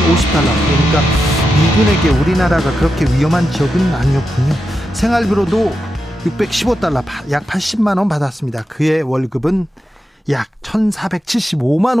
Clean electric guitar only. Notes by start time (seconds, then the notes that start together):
2.10 B2 F#3 B3 D4 F#4 B4
2.34 B3 D4 F#4 B4
2.58 B2 F#3 B3 D4 F#4 B4
3.30 B3 D4 F#4 B4
3.55 B3 D4 F#4 B4
3.79 B3 D4 F#4 B4
4.02 F#2 C#3 F#3 A#3 C#4 F#4
4.26 F#3 A#3 C#4 F#4
4.50 F#2 C#3 F#3 A#3 C#4 F#4
5.22 F#3 A#3 C#4 F#4
5.46 F#3 A#3 C#4 F#4
5.71 F#3 A#3 C#4 F#4
5.95 A#2 F3 A#3 D4 F4 A#4
6.18 A#3 D4 F4 A#4
6.42 A#2 F3 A#3 D4 F4 A#4
7.15 A#3 D4 F4 A#4
7.39 A#3 D4 F4 A#4
7.63 A#3 D4 F4 A#4
7.87 G2 D3 G3 A#3 D4 G4
8.11 G3 A#3 D4 G4
8.35 G2 D3 G3 A#3 D4 G4
9.08 G3 A#3 D4 G4
9.31 G3 A#3 D4 G4
9.55 G3 A#3 D4 G4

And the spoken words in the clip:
50달러. 그러니까 미군에게 우리나라가 그렇게 위험한 지역은 아니었군요. 생활비로도 615달러, 약 80만 원 받았습니다. 그의 월급은 약 1,475만